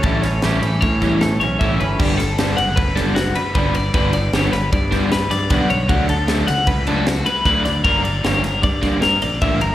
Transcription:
<<
  \new Staff \with { instrumentName = "Clean electric guitar" } { \time 5/4 \key g \lydian \tempo 4 = 154 a'8 cis''8 b'8 a'8 cis''4 a'8 cis''8 e''8 b'8 | g'8 a'4 fis''8 b'8 a'8 fis'8 b'8 b'8 d''8 | b'8 d''8 cis''8 b'8 d''4 b'8 d''8 fis''8 cis''8 | fis'8 a'4 fis''8 b'8 a'8 fis'8 b'8 b'8 d''8 |
bes'8 d''8 cis''8 bes'8 d''4 bes'8 d''8 e''8 bes'8 | }
  \new Staff \with { instrumentName = "Clean electric guitar" } { \time 5/4 \key g \lydian << { r8 cis'8 g'4 cis'4 a8 cis'4 cis'8 | r1 r4 | r1 r4 | r1 r4 |
r1 r4 | } \\ { a,4. e4 e,4. a,4 | r1 r4 | r1 r4 | r1 r4 |
r1 r4 | } >> }
  \new Staff \with { instrumentName = "Overdriven electric guitar" } { \clef bass \time 5/4 \key g \lydian <e g cis' e'>8 r8 <e g cis' e'>8 r4 <e g cis' e'>8 r4 <e g cis' e'>8 r8 | <d g b d'>8 r8 <d g b d'>8 r4 <d g b d'>8 r4 <d g b d'>8 r8 | <d g b d'>8 r8 <d g b d'>8 r4 <d g b d'>8 r4 <d g b d'>8 r8 | <d fis a d'>8 r8 <d fis a d'>8 r4 <d fis a d'>8 r4 <d fis a d'>8 r8 |
<d g bes d'>8 r8 <d g bes d'>8 r4 <d g bes d'>8 r4 <d g bes d'>8 r8 | }
  \new Staff \with { instrumentName = "Fingered electric bass" } { \clef bass \time 5/4 \key g \lydian a,,4 a,,8 a,,8 a,4. b,,8 a,,8 g,,8 | g,,4. fis,,2 r8 g,,4 | g,,4 g,,8 g,,8 g,4. g,8 b,,4 | d,4. cis,2 r8 d,4 |
g,,4 g,,8 g,,8 g,4. bes,,8 a,,8 g,,8 | }
  \new DrumStaff \with { instrumentName = "Drums" } \drummode { \time 5/4 <bd cymr>8 <cymr sn>8 <cymr sn>8 cymr8 <bd cymr>8 <bd cymr sn>8 <cymr sn>8 cymr8 <bd cymr>8 cymr8 | <cymc bd>8 <cymr sn>8 <cymr sn>8 cymr8 <bd cymr>8 <cymr sn>8 <cymr sn>8 cymr8 <bd cymr>8 cymr8 | <bd cymr>8 cymr8 <cymr sn>8 <cymr sn>8 <bd cymr>8 <bd cymr sn>8 <cymr sn>8 <cymr sn>8 <bd cymr sn>8 cymr8 | <bd cymr>8 cymr8 <cymr sn>8 <cymr sn>8 <bd cymr>8 cymr8 <cymr sn>8 cymr8 <bd cymr sn>8 <cymr sn>8 |
<bd cymr>8 cymr8 <cymr sn>8 <cymr sn>8 <bd cymr>8 <bd cymr sn>8 <cymr sn>8 cymr8 <bd cymr>8 cymr8 | }
>>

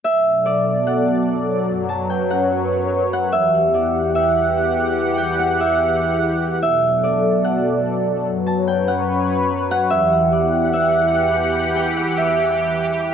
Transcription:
<<
  \new Staff \with { instrumentName = "Harp" } { \time 4/4 \key b \minor \tempo 4 = 146 e''4 d''4 fis''4 r4 | r8 a''8 g''8 fis''2 fis''8 | e''4 d''4 e''4 r4 | r8 g''8 fis''8 e''2~ e''8 |
e''4 d''4 fis''4 r4 | r8 a''8 g''8 fis''2 fis''8 | e''4 d''4 e''4 r4 | r8 g''8 fis''8 e''2~ e''8 | }
  \new Staff \with { instrumentName = "Analog synth pad" } { \time 4/4 \key b \minor << { <b, a' d''>1 | <fis, b' cis''>1 | <e, g' fis''>1~ | <e, g' fis''>1 |
<b, a' d''>1 | <fis, b' cis''>1 | <e, g' fis''>1~ | <e, g' fis''>1 | } \\ { fis1~ | fis1 | e1~ | e1 |
fis1~ | fis1 | e1~ | e1 | } >> }
>>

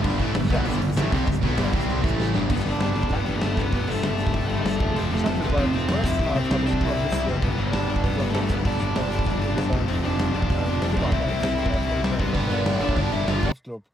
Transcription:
<<
  \new Staff \with { instrumentName = "Lead electric guitar" } { \time 4/4 \key g \mixolydian \tempo 4 = 195 r1 | r1 | <b b'>8 <d' d''>4 <d' d''>8 <b b'>8. <a a'>8. <b b'>8 | <b b'>8 <a a'>2~ <a a'>8 <a a'>4 |
<g g'>8 <a a'>4 <b b'>8 <c' c''>8 <c' c''>4 <e' e''>8~ | <e' e''>8 <c' c''>4 <d' d''>8 <e' e''>4. r8 | <b b'>8 <d' d''>4 <d' d''>8 <b b'>8. <a a'>8. <b b'>8 | <d' d''>8 <d' d''>2. r8 |
<c' c''>8 <d' d''>4 <d' d''>2 <c' c''>8 | <e' e''>2. r8 <b b'>8~ | <b b'>4 r8 <d' d''>8 <d' d''>8 <e' e''>8 <f' f''>8 <g' g''>8 | }
  \new Staff \with { instrumentName = "Overdriven electric guitar" } { \clef bass \time 4/4 \key g \mixolydian <g, d g>8 <a, e a>8 <g, d>8 <b, fis b>8 <g, d g>8 <g, d>8 <a, e a>8 <c g c'>8 | <g, d>8 <b, fis b>8 <g, d g>8 <c g c'>4 <a, e a>4 <g, d g>8 | r1 | r1 |
r1 | r1 | r1 | r1 |
r1 | r1 | <g, d g b d'>8 <g, d g b d'>8 <g, d g b d'>8 <g, d g b d'>8 <g, d g b d'>8 <g, d g b d'>8 <g, d g b d'>8 <g, d g b d'>8 | }
  \new Staff \with { instrumentName = "Overdriven electric guitar" } { \clef bass \time 4/4 \key g \mixolydian <g, d g>8 <a, e a>8 <g, d>8 <b, fis b>8 <g, d g>8 <g, d>8 <a, e a>8 <c g c'>8 | <g, d>8 <b, fis b>8 <g, d g>8 <c g c'>4 <a, e a>4 <g, d g>8 | <g, d g>8 <g, d g>8 <g, d g>8 <g, d g>8 <g, d g>8 <g, d g>8 <g, d g>8 <g, d g>8 | <g, d g>8 <g, d g>8 <g, d g>8 <g, d g>8 <g, d g>8 <g, d g>8 <g, d g>8 <f, c f>8 |
<f, c f>8 <f, c f>8 <f, c f>8 <f, c f>8 <f, c f>8 <f, c f>8 <f, c f>8 <f, c f>8 | <c g c'>8 <c g c'>8 <c g c'>8 <c g c'>8 <c g c'>8 <c g c'>8 <c g c'>8 <c g c'>8 | <g, d g>8 <g, d g>8 <g, d g>8 <g, d g>8 <g, d g>8 <g, d g>8 <g, d g>8 <g, d g>8 | <g, d g>8 <g, d g>8 <g, d g>8 <g, d g>8 <g, d g>8 <g, d g>8 <g, d g>8 <f, c f>8 |
<f, c f>8 <f, c f>8 <f, c f>8 <f, c f>8 <f, c f>8 <f, c f>8 <f, c f>8 <f, c f>8 | <c g c'>8 <c g c'>8 <c g c'>8 <c g c'>8 <c g c'>8 <c g c'>8 <c g c'>8 <c g c'>8 | <g, d g>8 <g, d g>8 <g, d g>8 <g, d g>8 <g, d g>8 <g, d g>8 <g, d g>8 <g, d g>8 | }
  \new Staff \with { instrumentName = "Overdriven electric guitar" } { \clef bass \time 4/4 \key g \mixolydian <g, d g>8 <a, e a>8 <g, d>8 <b, fis b>8 <g, d g>8 <g, d>8 <a, e a>8 <c g c'>8 | <g, d>8 <b, fis b>8 <g, d g>8 <c g c'>4 <a, e a>4 <g, d g>8 | r1 | r1 |
r1 | r1 | r1 | r1 |
r1 | r1 | r1 | }
  \new Staff \with { instrumentName = "Picked electric bass" } { \clef bass \time 4/4 \key g \mixolydian g,,8 a,,8 g,,8 b,,8 g,,8 g,,8 a,,8 c,8 | g,,8 b,,8 g,,8 c,4 a,,4 g,,8 | g,,8 g,,8 g,,8 g,,8 g,,8 g,,8 g,,8 g,,8 | g,,8 g,,8 g,,4 g,,4 g,,8 f,,8 |
f,,8 f,,8 f,,8 f,,8 f,,8 f,,8 f,,8 f,,8 | c,8 c,8 c,4 c,4 c,8 fis,,8 | g,,8 g,,8 g,,8 g,,8 g,,8 g,,8 g,,8 g,,8 | g,,8 g,,8 g,,4 g,,4 g,,8 f,,8 |
f,,8 f,,8 f,,8 f,,8 f,,8 f,,8 f,,8 f,,8 | c,8 c,8 c,4 c,4 c,8 g,8 | g,,8 g,,8 g,,8 g,,8 g,,8 g,,8 g,,8 g,,8 | }
  \new DrumStaff \with { instrumentName = "Drums" } \drummode { \time 4/4 <cymc bd>8 <hho bd>8 <hho sn>8 <hho bd>8 hho8 hho8 <hho sn>8 <hho bd>8 | <hho bd>8 <hho bd>8 <hho sn>8 <hho bd>8 sn8 bd8 sn8 sn8 | <cymc bd>8 hho8 <hho sn>8 hho16 bd16 <hho bd>8 hho8 <hho sn>8 <hho bd>8 | <hho bd>8 hho8 <hho sn>8 hho16 bd16 <hho bd>8 hho8 <hho sn>8 <hho bd>8 |
hho8 hho8 <hho sn>8 hho16 bd16 <hho bd>8 hho8 <hho sn>8 <hho bd>8 | <hho bd>8 hho8 <hho sn>8 hho16 bd16 <hho bd>8 hho8 <hho sn>8 sn8 | <hho bd>8 hho8 <hho sn>8 hho16 bd16 <hho bd>8 hho8 <hho sn>8 <hho bd>8 | <hho bd>8 hho8 <hho sn>8 hho16 bd16 <hho bd>8 hho8 <hho sn>8 <hho bd>8 |
hho8 hho8 <hho sn>8 hho16 bd16 <hho bd>8 hho8 <hho sn>8 <hho bd>8 | <hho bd>8 hho8 <hho sn>8 hho16 bd16 <hho bd>8 hho8 <hho sn>8 <hho bd>8 | <hho bd>8 hho8 <hho sn>8 hho16 bd16 <hho bd>8 hho8 <hho sn>8 <hho bd>8 | }
>>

